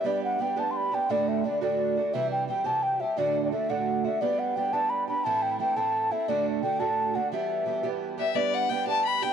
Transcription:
0.04 G3 B3 D4 G4 D5
0.24 F#5
0.39 G3 B3 D4 G4 G5
0.56 G3 B3 D4 G4 A5
0.71 C6
0.77 B5
0.91 B3 D4 G4 G5
1.09 D2 A2 D3 A3 D4 F#4 D5
1.28 E5
1.44 D3 A3 D4 F#4 D5
1.61 D2 A2 D3 A3 D4 F#4 D5
1.96 D3 A3 D4 F#4
2.13 C3 E3 G3 C4 G4 E5
2.31 G5
2.48 E3 G3 C4 G4 G5
2.64 C3 E3 G3 C4 G4 A5
2.83 G5
2.99 G3 C4 G4 E5
3.17 D2 A2 D3 A3 D4 F#4 D5
3.44 D5
3.51 D3 A3 D4 F#4 E5
3.69 D2 A2 D3 A3 D4 F#4 F#5
4.04 D3 A3 D4 F#4 E5
4.21 G3 B3 D4 G4 D5
4.39 F#5
4.56 G3 B3 D4 G4 G5
4.73 G3 B3 D4 G4 A5
4.90 B5
5.08 B3 D4 G4 B5
5.24 A2 E3 A3 C4 E4 A5
5.42 G5
5.59 E3 A3 C4 E4 G5
5.76 A2 E3 A3 C4 E4 A5
6.11 A3 C4 E4 E5
6.28 D2 A2 D3 A3 D4 F#4 D5
6.62 D3 A3 D4 F#4 G5
6.80 D2 A2 D3 A3 D4 F#4 A5
7.14 D3 A3 D4 F#4 F#5
7.32 E3 G3 B3 G4 E5
7.66 E3 G3 B3 G4
7.83 E3 G3 B3 G4
8.18 G3 B3 G4 E5
8.34 G3 B3 D4 G4 D5
8.54 F#5
8.69 G3 B3 D4 G4 G5
8.86 G3 B3 D4 G4 A5
9.05 B5
9.22 B3 D4 G4 G5

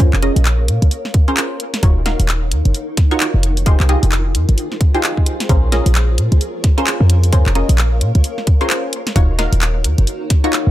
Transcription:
Already playing: A#4 C#5 F5
0.00 C#4 F4 G#4 A#4 C5, kick, closed hi-hat
0.13 F1, clap
0.23 C#4 F4 G#4 A#4 D#5, closed hi-hat
0.36 A#1, closed hi-hat
0.45 clap, closed hi-hat
0.68 A#2, closed hi-hat
0.82 C#2, closed hi-hat
0.91 closed hi-hat
1.05 snare
1.14 kick, closed hi-hat
1.28 C#4 F4 G#4 A#4 C5, closed hi-hat
1.37 clap, closed hi-hat
1.60 D#4, closed hi-hat
1.74 snare, closed hi-hat
1.83 D#1 D#4 F4 F#4 A#4 C#5, kick, closed hi-hat
2.06 D#4 F4 F#4 A#4 F5, snare, closed hi-hat
2.20 D#1, closed hi-hat
2.29 clap, closed hi-hat
2.52 D#2, closed hi-hat
2.65 F#1, closed hi-hat
2.74 closed hi-hat
2.97 kick, snare, closed hi-hat
3.11 D#4 F4 F#4 A#4 C#5, closed hi-hat
3.20 clap, closed hi-hat
3.34 F1
3.43 F4, closed hi-hat
3.57 closed hi-hat
3.66 D#4 F4 G4 G#4 C5, kick, closed hi-hat
3.80 C2, clap
3.89 D#4 F4 G4 G#4 D#5, closed hi-hat
3.97 G#4 C5
4.03 F1, closed hi-hat
4.12 clap, closed hi-hat
4.35 F2, closed hi-hat
4.49 G#1, closed hi-hat
4.58 closed hi-hat
4.72 snare
4.81 kick, closed hi-hat
4.94 D#4 F4 G4 G#4 C5, closed hi-hat
5.04 clap, closed hi-hat
5.17 kick
5.26 closed hi-hat
5.40 snare, closed hi-hat
5.49 A#1 C#4 F4 G#4 A#4 C5, kick, closed hi-hat
5.70 C#4 F4 G#4 A#4 C#5 D#5, snare, closed hi-hat
5.86 A#1, closed hi-hat
5.95 clap, closed hi-hat
6.01 F5
6.18 A#2, closed hi-hat
6.32 C#2, closed hi-hat
6.41 closed hi-hat
6.64 kick, snare, closed hi-hat
6.78 C#4 F4 G#4 A#4 C5, closed hi-hat
6.87 clap, closed hi-hat
7.00 F2
7.10 closed hi-hat
7.24 closed hi-hat
7.33 C#4 F4 G#4 A#4 C5, kick, closed hi-hat
7.46 F1, clap
7.55 C#4 F4 G#4 A#4 D#5, closed hi-hat
7.69 A#1, closed hi-hat
7.78 clap, closed hi-hat
8.01 A#2, closed hi-hat
8.15 C#2, closed hi-hat
8.24 closed hi-hat
8.38 snare
8.47 kick, closed hi-hat
8.61 C#4 F4 G#4 A#4 C5, closed hi-hat
8.70 clap, closed hi-hat
8.93 D#4, closed hi-hat
9.07 snare, closed hi-hat
9.16 D#1 D#4 F4 F#4 A#4 C#5, kick, closed hi-hat
9.28 F#4
9.38 D#4 F4 F#4 A#4 F5, snare, closed hi-hat
9.53 D#1, closed hi-hat
9.62 clap, closed hi-hat
9.84 D#2, closed hi-hat
9.98 F#1, closed hi-hat
10.07 closed hi-hat
10.30 kick, snare, closed hi-hat
10.44 D#4 F4 F#4 A#4 C#5, closed hi-hat
10.53 clap, closed hi-hat

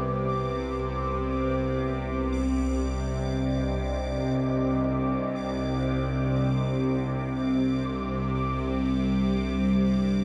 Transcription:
Already playing: C2 C3 C4 G4 B4 D6
1.49 D5
2.34 D#5
7.36 G3
8.93 D4

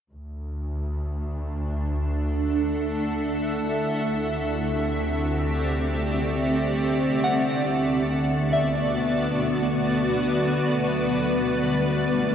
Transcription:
0.13 D2 D3 A3 D4
1.01 A4
1.37 E5
1.71 F#5
3.64 D2 C4
4.03 G4
4.29 D5
7.11 D2 B3
7.24 F#5
7.85 F#4
8.28 B4
8.53 E5
10.60 D2 G3
11.05 D4
12.02 A4

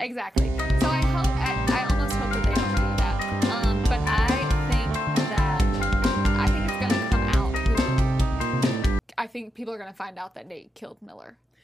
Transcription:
0.36 C2 C3, kick, ride
0.48 C2
0.59 D#4 D#5, ride
0.70 C2, kick
0.81 G4 C5, snare, ride
0.91 C3 A4
1.02 G4, kick, ride
1.24 C4, kick, ride
1.35 C2 D#4
1.46 G3 C5, ride
1.56 A1
1.67 D#4 D5, snare, ride
1.89 G1 G2 G4, kick, ride
2.10 G1 C4, ride
2.23 G1
2.31 A#4 F5, ride
2.44 G1, kick
2.53 F4 C5, snare, ride
2.65 G2, snare
2.74 C4 F5, kick, ride
2.98 G3, kick, ride
3.11 G1
3.19 C4 D#5, ride
3.32 G2
3.40 F4 D5, snare, ride
3.62 G2 C5, kick, ride
3.84 D2 D3, kick, ride
3.99 D2
4.07 C4 D5, ride
4.18 D2, kick
4.27 C5 D5, snare, ride
4.40 D3, snare
4.49 F4 A#4, kick, ride
4.71 C4, kick, ride
4.86 D2
4.90 A3, ride
4.96 C5
5.07 D3
5.14 C4 D5, snare, ride
5.37 D3 F4 A4, kick, ride
5.59 G1 G2, kick, ride
5.72 G1, snare
5.80 C4 F5, ride
5.93 G1, kick
6.02 A#4 C5, snare, ride
6.16 G2
6.25 D4 F5, kick, ride
6.34 F4
6.47 C4, kick, ride
6.58 G1
6.68 G3 D#5, ride
6.80 G2
6.88 A2 D5, snare, ride
7.10 G2 A#2 C5, kick, ride
7.33 C2 C3, kick, ride
7.44 C2
7.55 D#4 D#5, ride
7.66 C2, kick
7.75 A4 C5, snare, ride
7.88 C3
7.98 G4, kick, ride
8.20 D#4, kick, ride
8.32 C2
8.40 A#2 C5, ride
8.53 C3
8.62 A2 D5, snare, ride
8.84 G1 G2 G4, kick, ride

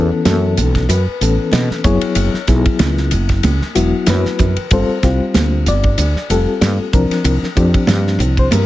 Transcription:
Already playing: E3 B3 C#4 A4
0.11 muted fretless electric bass stroke
0.25 F#2 A4, snare, hi-hat pedal, ride, high conga
0.57 B1, hi-hat pedal, ride, high conga
0.75 kick, snare, ride
0.89 F#2 B4, hi-hat pedal, ride, muted conga
1.07 muted fretless electric bass stroke
1.21 A1 E3 B3 C#4 A4, hi-hat pedal, ride
1.52 B2, snare, hi-hat pedal, ride, high conga
1.70 muted fretless electric bass stroke, snare
1.84 F#1 F#3 B3 E4 G#4 C#5, kick, hi-hat pedal, ride, muted conga
2.01 muted fretless electric bass stroke, ride
2.15 F#1, hi-hat pedal, ride, muted conga
2.34 muted fretless electric bass stroke, snare
2.47 B1 F#3 B3 E4 G#4, kick, snare, hi-hat pedal, ride, muted conga
2.66 kick, ride
2.79 C#2, snare, hi-hat pedal, ride, high conga
2.97 snare
3.11 F#1, hi-hat pedal, ride
3.29 kick, snare, ride
3.43 C#2, hi-hat pedal, ride, muted conga, high conga
3.61 muted fretless electric bass stroke, snare
3.75 E1 F#3 B3 E4 F#4, hi-hat pedal, ride
4.06 F#2 B4, snare, hi-hat pedal, ride, high conga
4.25 muted fretless electric bass stroke, snare
4.39 F#2, kick, hi-hat pedal, ride, muted conga, low conga
4.57 muted fretless electric bass stroke, ride
4.71 G1 G3 C4 F4 A4 C5, kick, hi-hat pedal, ride, muted conga
4.88 muted fretless electric bass stroke
5.03 C2 G3 C4 F4 G4, kick, snare, hi-hat pedal, ride, muted conga
5.20 muted fretless electric bass stroke
5.34 D2, snare, hi-hat pedal, ride, high conga
5.66 G1 D5, hi-hat pedal, ride
5.83 kick, ride
5.98 D2, hi-hat pedal, ride, muted conga
6.15 muted fretless electric bass stroke, snare
6.30 F1 G3 C4 F4 G4 A4, hi-hat pedal, ride
6.61 G2, snare, hi-hat pedal, ride, high conga
6.79 muted fretless electric bass stroke
6.93 C2 F3 C4 D4 A#4, kick, hi-hat pedal, ride, muted conga
7.10 muted fretless electric bass stroke, snare, ride
7.24 C2, hi-hat pedal, ride, muted conga
7.42 muted fretless electric bass stroke, snare
7.56 F2 F3 C4 D4 G4, kick, hi-hat pedal, ride, muted conga
7.74 kick, ride
7.87 G2, snare, hi-hat pedal, ride, high conga
8.07 snare
8.19 C2, hi-hat pedal, ride
8.37 C5, kick, ride
8.51 G2 A#4, hi-hat pedal, ride, muted conga, high conga

